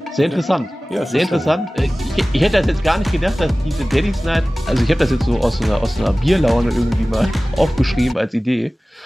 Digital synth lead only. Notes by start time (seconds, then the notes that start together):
0.06 E5
0.17 E4
0.28 E4
0.38 F#5
0.49 E4
0.60 F#5
0.71 E4
0.81 E4
0.92 F#5
1.78 B5
1.89 E5
1.99 B5
2.10 E5
2.21 E5
2.31 E5
2.42 A5
2.53 E5
2.63 E5
2.74 E5
2.85 B5
2.96 E5
3.06 B5
3.17 E5
3.28 E5
3.38 E5
3.49 E6
3.60 E5
3.71 E5
3.81 D6
3.92 E5
4.03 E6
4.13 E5
4.24 E5
5.21 A5
5.31 B4
5.42 A5
5.53 B4
5.63 B4
5.74 B4
5.85 G5
5.96 B4
6.06 B4
6.17 B4
6.28 A5
6.39 B4
6.49 B5
6.60 B4
6.71 B4
6.81 B4
6.92 D6
7.03 B4
7.13 B4
7.24 C6
7.35 B4
7.46 A5
7.56 B4
7.67 B4
7.78 F#5